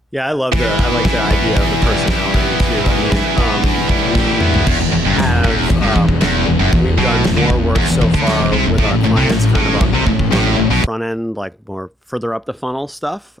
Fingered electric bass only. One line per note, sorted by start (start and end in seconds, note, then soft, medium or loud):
4.67 4.79 E1 medium
4.79 4.91 E1 medium
4.93 5.04 E1 medium
5.05 5.17 G1 medium
5.18 5.42 E1 medium
5.44 5.68 E1 loud
5.71 5.82 E1 medium
5.84 5.95 G1 medium
5.96 6.20 E1 medium
6.22 6.46 E1 loud
6.48 6.59 E1 medium
6.60 6.72 F#1 medium
6.73 6.97 E1 medium
6.98 7.22 B1 loud
7.25 7.36 E1 medium
7.37 7.49 D2 medium
7.50 7.74 E1 medium
7.76 7.87 E1 medium
7.89 8.01 E1 medium
8.02 8.14 E1 medium
8.14 8.38 D2 medium
8.40 8.52 E1 medium
8.52 8.64 C2 medium
8.65 8.77 E1 medium
8.79 8.90 A1 medium
8.92 9.03 A1 medium
9.04 9.16 A1 medium
9.17 9.29 C2 medium
9.30 9.53 A1 medium
9.55 9.79 A1 medium
9.81 9.93 A1 medium
9.93 10.05 C2 loud
10.07 10.30 A1 medium
10.31 10.56 A1 loud
10.58 10.70 A1 medium
10.70 10.82 B1 medium
10.84 10.87 A1 medium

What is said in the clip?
Yeah, I love the I like the idea of the personality too. I mean, um, we have um, we've done more work so far with our clients, kind of on the on the front end, like more further up the funnel stuff.